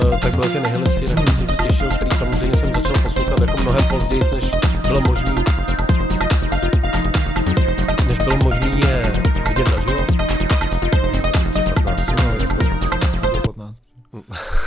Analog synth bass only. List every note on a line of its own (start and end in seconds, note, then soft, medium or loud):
0.12 0.18 F1 medium
0.23 0.29 F1 loud
0.33 0.39 F2 medium
0.96 1.02 F1 medium
1.07 1.13 F1 loud
1.17 1.23 F1 medium
1.38 1.44 F1 medium
1.49 1.55 F#1 loud
1.59 1.65 F1 loud
1.80 1.86 F1 medium
1.90 1.97 F1 loud
2.01 2.07 F1 medium
2.22 2.28 F#1 medium
2.32 2.39 F1 loud
2.43 2.49 F1 medium
2.64 2.70 F1 medium
2.74 2.81 F1 loud
2.85 2.91 F1 medium
3.06 3.12 F1 medium
3.16 3.23 F#1 loud
3.27 3.33 F1 medium
3.48 3.54 F1 medium
3.58 3.65 F1 loud
3.69 3.75 F1 medium
3.90 3.96 F#1 medium
4.00 4.07 F1 loud
4.11 4.17 F1 medium
4.32 4.38 F1 medium
4.42 4.48 F1 loud
4.53 4.59 F1 medium
4.74 4.80 F1 medium
4.84 4.90 F#1 loud
4.95 5.01 F1 loud
5.16 5.22 F1 medium
5.26 5.32 F1 loud
5.37 5.43 F1 medium
5.58 5.64 F#1 medium
5.68 5.74 F1 loud
5.79 5.85 F1 medium
6.00 6.06 F1 medium
6.10 6.16 F1 loud
6.21 6.27 F1 medium
6.42 6.48 F1 medium
6.52 6.58 F#1 loud
6.62 6.69 F1 loud
6.83 6.90 F1 medium
6.94 7.00 F1 loud
7.04 7.11 F1 medium
7.25 7.32 F1 medium
7.36 7.42 F1 loud
7.46 7.53 F2 medium
7.67 7.74 F1 medium
7.78 7.84 F1 loud
7.88 7.95 F1 medium
8.09 8.16 F1 medium
8.20 8.26 F#1 loud
8.30 8.37 F1 medium
8.51 8.58 F1 medium
8.62 8.68 F1 loud
8.72 8.79 F1 medium
8.93 9.00 F#1 medium
9.04 9.10 F1 loud
9.14 9.21 F1 medium
9.35 9.42 F1 medium
9.46 9.52 F1 loud
9.56 9.62 F1 medium
9.77 9.83 F1 medium
9.88 9.94 F#1 loud
9.98 10.04 F1 loud
10.19 10.25 F1 medium
10.30 10.36 F1 loud
10.40 10.46 F1 medium
10.61 10.67 F#1 medium
10.72 10.78 F1 loud
10.82 10.88 F1 medium
11.03 11.09 F1 medium
11.14 11.20 F1 loud
11.24 11.30 F1 medium
11.45 11.51 F1 medium
11.55 11.62 F#1 loud
11.66 11.72 F1 loud
11.87 11.93 F1 medium
11.97 12.04 F1 loud
12.08 12.14 F1 medium
12.29 12.35 F#1 medium
12.39 12.46 F1 loud
12.50 12.56 F1 medium
12.71 12.77 F1 medium
12.81 12.88 F1 loud
12.92 12.98 F1 medium
13.13 13.19 F1 medium
13.23 13.30 F#1 loud
13.34 13.40 F1 loud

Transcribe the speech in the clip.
tak byly ty nihilisti, na který Hmm. jsem se těšil, který samozřejmě jsem začal poslouchat jako mnohem později, než bylo možný, no, no, než bylo možný je vidět naživo. Jo, protože před 15 lety No, jako, jasně, to, ty bylo 15.